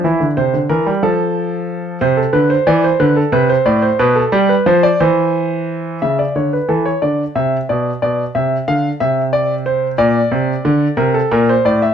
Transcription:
<<
  \new Staff \with { instrumentName = "Grand piano" } { \time 6/8 \key a \phrygian \tempo 4. = 60 e'8 c''8 bes'8 a'4. | c''16 a'16 b'16 c''16 d''16 c''16 b'16 a'16 b'16 c''16 d''16 c''16 | b'16 a'16 g'16 b'16 c''16 d''16 c''4. | e''16 d''16 cis''16 b'16 a'16 cis''16 d''8 e''8 d''8 |
d''8 e''8 f''8 e''8 d''8 c''8 | d''4. bes'16 a'16 bes'16 c''16 d''16 e''16 | }
  \new Staff \with { instrumentName = "Grand piano" } { \clef bass \time 6/8 \key a \phrygian e16 d16 c16 d16 e16 g16 f4. | c8 d8 e8 d8 c8 a,8 | b,8 g8 f8 e4. | cis8 d8 e8 d8 c8 b,8 |
b,8 c8 d8 c4. | bes,8 c8 d8 c8 bes,8 a,8 | }
>>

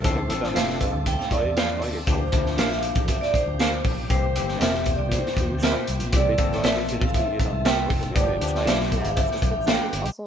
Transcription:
<<
  \new Staff \with { instrumentName = "Vibraphone" } { \time 4/4 \key c \mixolydian \tempo 4 = 118 c''4 e''16 f''8. g''16 f''16 d''4 r8 | c''4 e''16 f''8. e''16 d''16 c''4 r8 | c''4 \tuplet 3/2 { e''4 d''8 } c''4. r8 | d''4 e''8. f''16 e''4 g''8. r16 |
d''4 e''8. f''16 e''4 g''8. r16 | }
  \new Staff \with { instrumentName = "Clean electric guitar" } { \time 4/4 \key c \mixolydian r4 <f' a' c'' f''>8 r4. <f' a' c'' f''>8 r8 | r4 <d' g' bes' f''>8 r4. <d' g' bes' f''>8 r8 | r4 <c' g' bes' e''>8 r4. <c' g' bes' e''>8 r8 | r4 <c' g' bes' e''>8 r4. <c' g' bes' e''>8 r8 |
r4 <d' g' b' f''>8 r4. <d' g' b' f''>8 r8 | }
  \new Staff \with { instrumentName = "Tine electric piano" } { \time 4/4 \key c \mixolydian <f c' d' a'>8 <f c' d' a'>4. r2 | <f bes d' g'>8 <f bes d' e'>4. r2 | <e bes c' g'>8 <ees e bes c' g'>4. r2 | <e bes c' g'>8 <e bes c' a'>4. r2 |
<f b d' g'>8 <f a b d' g'>4. r2 | }
  \new Staff \with { instrumentName = "Tonewheel organ" } { \time 4/4 \key c \mixolydian << { a'1 | g'1~ | g'1 | a'1 |
g'1 | } \\ { d'1~ | d'1 | c'1~ | c'1 |
d'1 | } >> }
  \new Staff \with { instrumentName = "Tonewheel organ" } { \time 4/4 \key c \mixolydian << { c'1 | bes1~ | bes1~ | bes1 |
b1 | } \\ { a1 | f1 | e1~ | e1 |
f1 | } >> }
  \new Staff \with { instrumentName = "Fingered electric bass" } { \clef bass \time 4/4 \key c \mixolydian d,8 a,,8 f,,8. d,8 r16 f,16 e,8. d,8 | d,8 d,8 bes,,8. a,,8 r16 bes,,16 d,8. bes,,8 | c,8 g,,8 e,,8. c,8 r16 e,16 d,8 r16 c,16 bes,,16 | c,8 g,,8 bes,,8. a,,8 r16 bes,,16 c,8. f,,8 |
g,,8 d,8 b,,8. g,,8 r16 b,,16 a,,8 r16 g,,16 b,,16 | }
  \new DrumStaff \with { instrumentName = "Drums" } \drummode { \time 4/4 <hh bd>8 hh16 sn16 <hh sn>16 sn16 <hh bd>8 <hh bd>16 sn16 <hh bd>8 <hh sn>8 hho8 | <hh bd>8 <hh bd>16 sn16 <hh sn>16 sn16 hh16 <hh bd>16 <hh bd>16 sn16 <hh bd>8 <hh sn>8 <hho bd>8 | <hh bd>8 hh16 sn16 <hh sn>16 sn16 <hh bd>8 <hh bd>16 sn16 <hh bd>8 <hh sn>8 hh16 hh16 | <hh bd>8 <hh bd>16 sn16 <hh sn>16 sn16 hh16 bd16 <hh bd>8 <hh bd>8 <hh sn>8 <hho bd>16 hh16 |
<hh bd>8 hh16 sn16 <hh sn>16 sn16 <hh bd>16 hh16 <hh bd>16 sn16 <hh bd>8 <hh sn>8 hh16 hh16 | }
>>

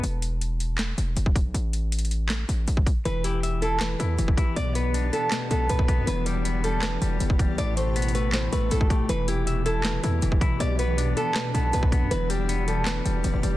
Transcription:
<<
  \new Staff \with { instrumentName = "Nylon-string guitar" } { \time 4/4 \key e \minor \tempo 4 = 159 r1 | r1 | b'8 g'4 a'8 b'2 | d''8 b'4 a'8 b'8 a'8 b'4 |
b'8 g'4 a'8 b'2 | d''8 c''4 b'8 c''8 b'8 a'8 g'8 | b'8 g'4 a'8 b'2 | d''8 b'4 a'8 b'8 a'8 b'4 |
b'8 g'4 a'8 b'2 | }
  \new Staff \with { instrumentName = "Ambient pad" } { \clef bass \time 4/4 \key e \minor << { r1 | r1 | <e g'>1 | <fis d'>1 |
<e g'>1 | c1 | <e g'>1 | <fis d'>1 |
<e g'>1 | } \\ { r1 | r1 | b1~ | b1 |
b,1 | a1 | r1 | r1 |
r1 | } >> }
  \new Staff \with { instrumentName = "Clean electric guitar" } { \clef bass \time 4/4 \key e \minor r1 | r1 | e8 e'8 e''8 e'8 e8 e'8 e8 e'8 | b,8 b8 d'8 b8 b,8 b8 b,8 b8 |
e,8 g8 b8 g8 e,8 g8 e,8 g8 | a,8 a8 b8 a8 a,8 a8 a,8 a8 | e8 e'8 e''8 e'8 e8 e'8 e8 e'8 | b,8 b8 d'8 b8 b,8 b8 b,8 b8 |
e,8 g8 b8 g8 e,8 g8 e,8 g8 | }
  \new Staff \with { instrumentName = "808-style bass" } { \clef bass \time 4/4 \key e \minor e,,2~ e,,8 e,,8 e,,8. b,,16 | a,,2~ a,,8 a,,8 a,,8 r8 | e,,2~ e,,8 e,8 e,,8 r8 | b,,4. r4 b,,8 b,,8. fis,16 |
e,,2~ e,,8 e,,8 e,,8. b,,16 | a,,2~ a,,8 a,,8 a,,8 r8 | e,,2~ e,,8 e,8 e,,8 r8 | b,,4. r4 b,,8 b,,8. fis,16 |
e,,2~ e,,8 e,,8 e,,16 e,,16 e,,8 | }
  \new DrumStaff \with { instrumentName = "Drums" } \drummode { \time 4/4 hh8 hh8 hh8 hh8 <hc hh sn>8 hh8 hh16 bd16 <hh bd>8 | hh8 hh8 \tuplet 3/2 { hh16 hh16 hh16 hh16 r16 r16 } <hc hh sn>8 hh8 hh16 bd16 <hh bd>8 | hh8 hh8 hh8 hh8 <hc hh sn>8 hh8 hh16 bd16 <hh bd>8 | hh8 hh8 hh8 hh8 <hc hh sn>8 hh8 hh16 bd16 <hh bd>8 |
hh8 hh8 hh8 hh8 <hc hh sn>8 hh8 hh16 bd16 <hh bd>8 | hh8 hh8 \tuplet 3/2 { hh16 hh16 hh16 hh16 r16 r16 } <hc hh sn>8 hh8 hh16 bd16 <hh bd>8 | hh8 hh8 hh8 hh8 <hc hh sn>8 hh8 hh16 bd16 <hh bd>8 | hh8 hh8 hh8 hh8 <hc hh sn>8 hh8 hh16 bd16 <hh bd>8 |
hh8 hh8 hh8 hh8 <hc hh sn>8 hh8 hh8 hh8 | }
>>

